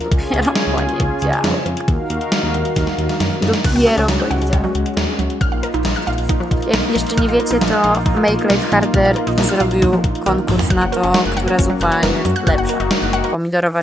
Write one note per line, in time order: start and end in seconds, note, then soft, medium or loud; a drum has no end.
0.00 closed hi-hat medium
0.12 0.21 C#2 loud
0.12 1.86 C#3 medium
0.12 1.86 C#4 medium
0.12 1.86 F4 medium
0.12 1.86 G#4 medium
0.12 1.86 G#5 medium
0.12 kick loud
0.12 closed hi-hat medium
0.34 0.43 C#2 loud
0.34 closed hi-hat medium
0.45 closed hi-hat medium
0.55 snare loud
0.55 closed hi-hat medium
0.67 0.76 C#2 loud
0.78 0.87 C#2 medium
0.78 closed hi-hat medium
0.89 closed hi-hat medium
1.00 1.09 C#2 loud
1.00 kick medium
1.00 closed hi-hat medium
1.22 1.31 C#2 loud
1.22 closed hi-hat medium
1.33 closed hi-hat medium
1.44 1.53 F2 loud
1.44 snare loud
1.44 closed hi-hat medium
1.66 1.75 F2 medium
1.66 closed hi-hat medium
1.77 closed hi-hat medium
1.88 1.97 D#2 loud
1.88 3.63 D#3 medium
1.88 3.63 D#4 medium
1.88 3.63 F#4 medium
1.88 3.63 A#4 medium
1.88 3.63 F5 medium
1.88 kick loud
1.88 closed hi-hat medium
2.10 2.19 D#2 loud
2.10 closed hi-hat medium
2.21 closed hi-hat medium
2.32 snare loud
2.32 closed hi-hat medium
2.43 2.52 D#2 medium
2.54 2.64 D#2 medium
2.54 closed hi-hat medium
2.65 closed hi-hat medium
2.76 2.86 D#2 loud
2.76 kick medium
2.76 snare medium
2.76 closed hi-hat medium
2.87 snare medium
2.98 3.08 D#2 medium
2.98 closed hi-hat medium
3.09 snare medium
3.09 closed hi-hat soft
3.20 3.30 F#2 medium
3.20 snare medium
3.20 closed hi-hat medium
3.42 3.52 F#2 medium
3.42 snare medium
3.42 closed hi-hat medium
3.53 snare medium
3.53 closed hi-hat medium
3.64 3.74 C#2 loud
3.64 5.39 G#3 medium
3.64 5.39 C#4 medium
3.64 5.39 F#4 medium
3.64 3.74 F#6 medium
3.64 kick loud
3.64 closed hi-hat medium
3.64 crash medium
3.76 3.85 C#2 loud
3.76 3.86 F#5 medium
3.87 3.97 G#4 medium
3.87 closed hi-hat medium
3.98 4.07 C#2 loud
3.98 4.08 C#4 medium
3.98 closed hi-hat medium
4.08 4.18 C#2 loud
4.08 4.19 F#3 medium
4.08 snare loud
4.08 closed hi-hat medium
4.20 4.30 F#6 medium
4.31 4.40 C#2 medium
4.31 4.41 F#5 medium
4.31 closed hi-hat medium
4.42 4.51 C#2 loud
4.42 closed hi-hat medium
4.53 4.62 C#2 loud
4.53 4.63 C#4 medium
4.53 kick medium
4.53 closed hi-hat medium
4.64 4.74 F#3 medium
4.75 4.84 C#2 medium
4.75 closed hi-hat medium
4.86 closed hi-hat soft
4.97 5.06 D#2 loud
4.97 5.07 G#4 medium
4.97 snare loud
4.97 closed hi-hat medium
5.19 5.28 C#2 medium
5.19 5.29 F#3 medium
5.19 closed hi-hat medium
5.30 closed hi-hat medium
5.41 5.50 A#1 loud
5.41 10.66 A#3 medium
5.41 10.66 D#4 medium
5.41 10.66 F4 medium
5.41 5.51 F6 loud
5.41 kick loud
5.41 closed hi-hat medium
5.52 5.61 A#1 loud
5.52 5.62 F5 medium
5.63 5.73 A#4 medium
5.63 closed hi-hat medium
5.74 5.84 A#1 loud
5.74 5.84 D#4 medium
5.74 closed hi-hat medium
5.85 5.95 A#1 loud
5.85 5.95 F3 medium
5.85 snare loud
5.85 closed hi-hat medium
5.96 6.06 F6 medium
6.07 6.17 A#1 loud
6.07 6.17 F5 loud
6.07 closed hi-hat medium
6.18 6.28 A#1 loud
6.18 closed hi-hat medium
6.29 6.39 A#1 loud
6.29 6.39 D#4 medium
6.29 kick medium
6.29 closed hi-hat medium
6.40 6.50 F3 medium
6.51 6.61 A#1 loud
6.51 kick medium
6.51 closed hi-hat medium
6.62 closed hi-hat medium
6.73 6.83 B1 medium
6.73 6.83 A#4 medium
6.73 snare loud
6.73 closed hi-hat medium
6.95 7.05 A#1 medium
6.95 7.05 F3 medium
6.95 closed hi-hat medium
7.07 closed hi-hat medium
7.18 7.27 A#1 loud
7.18 7.28 F6 loud
7.18 kick loud
7.18 closed hi-hat medium
7.29 7.38 A#1 loud
7.29 7.39 F5 medium
7.40 7.50 A#4 medium
7.40 closed hi-hat medium
7.51 7.60 A#1 loud
7.51 7.61 D#4 medium
7.51 closed hi-hat medium
7.61 7.71 A#1 loud
7.61 7.72 F3 medium
7.61 snare loud
7.61 closed hi-hat medium
7.73 7.83 F6 medium
7.84 7.93 A#1 loud
7.84 7.94 F5 loud
7.84 closed hi-hat medium
7.95 8.04 A#1 loud
7.95 closed hi-hat medium
8.06 8.15 A#1 loud
8.06 8.16 D#4 medium
8.06 kick loud
8.06 closed hi-hat medium
8.17 8.27 F3 medium
8.28 8.37 A#1 medium
8.28 closed hi-hat medium
8.39 closed hi-hat medium
8.50 8.59 B1 medium
8.50 8.60 A#4 medium
8.50 snare loud
8.50 closed hi-hat medium
8.72 8.81 A#1 medium
8.72 8.82 F3 medium
8.72 closed hi-hat medium
8.83 closed hi-hat medium
8.94 9.03 A#1 loud
8.94 9.04 F6 loud
8.94 kick loud
8.94 closed hi-hat medium
9.05 9.14 A#1 loud
9.05 9.15 F5 medium
9.16 9.26 A#4 medium
9.16 closed hi-hat medium
9.27 9.36 A#1 medium
9.27 9.37 D#4 loud
9.27 closed hi-hat medium
9.38 9.47 A#1 loud
9.38 9.48 F3 medium
9.38 snare loud
9.38 closed hi-hat medium
9.49 9.59 F6 medium
9.60 9.69 A#1 loud
9.60 9.70 F5 medium
9.60 closed hi-hat medium
9.71 9.80 A#1 loud
9.71 closed hi-hat medium
9.82 9.92 A#1 loud
9.82 9.92 D#4 medium
9.82 kick loud
9.82 closed hi-hat medium
9.93 10.03 F3 medium
10.04 10.13 A#1 loud
10.04 kick medium
10.04 closed hi-hat medium
10.15 closed hi-hat medium
10.26 10.36 B1 medium
10.26 10.36 A#4 medium
10.26 closed hi-hat medium
10.26 high tom medium
10.48 10.58 A#1 medium
10.48 10.58 F3 medium
10.48 mid tom medium
10.48 open hi-hat medium
10.59 closed hi-hat medium
10.59 floor tom medium
10.70 10.80 F#1 loud
10.70 12.45 A#3 medium
10.70 12.45 C#4 medium
10.70 13.35 F#4 medium
10.70 10.80 F#6 loud
10.70 kick loud
10.70 closed hi-hat medium
10.81 10.91 F#1 loud
10.81 10.91 F#5 medium
10.92 11.02 A#4 medium
10.92 closed hi-hat medium
11.03 11.13 F#1 loud
11.03 11.13 C#4 medium
11.03 closed hi-hat medium
11.14 11.24 F#3 medium
11.14 snare loud
11.14 closed hi-hat medium
11.25 11.35 F#1 loud
11.25 11.36 F#6 medium
11.37 11.46 F#1 loud
11.37 11.47 F#5 loud
11.37 closed hi-hat medium
11.48 11.58 A#4 medium
11.48 closed hi-hat medium
11.58 11.68 F#1 loud
11.58 11.69 C#4 medium
11.58 kick loud
11.58 closed hi-hat medium
11.70 11.80 F#3 medium
11.81 11.90 F#1 loud
11.81 11.91 F#6 medium
11.81 closed hi-hat medium
11.92 12.02 F#5 medium
11.92 closed hi-hat medium
12.03 12.12 F#1 loud
12.03 12.13 A#4 medium
12.03 snare loud
12.03 closed hi-hat medium
12.14 12.24 C#4 medium
12.25 12.34 F#2 loud
12.25 12.35 F#3 medium
12.25 closed hi-hat medium
12.36 12.46 F#6 loud
12.36 closed hi-hat medium
12.47 12.56 F#1 loud
12.47 13.35 A#3 medium
12.47 13.35 D#4 medium
12.47 12.57 F#6 loud
12.47 kick loud
12.47 closed hi-hat medium
12.58 12.67 F#1 loud
12.58 12.68 F#5 medium
12.69 12.79 A#4 medium
12.69 closed hi-hat medium
12.80 12.89 F#1 loud
12.80 12.90 D#4 medium
12.80 closed hi-hat medium
12.91 13.01 F#3 medium
12.91 snare loud
12.91 closed hi-hat medium
13.02 13.11 F#1 loud
13.02 13.12 F#6 medium
13.13 13.22 F#1 medium
13.13 13.23 F#5 loud
13.13 closed hi-hat medium
13.24 13.34 A#4 medium
13.24 closed hi-hat medium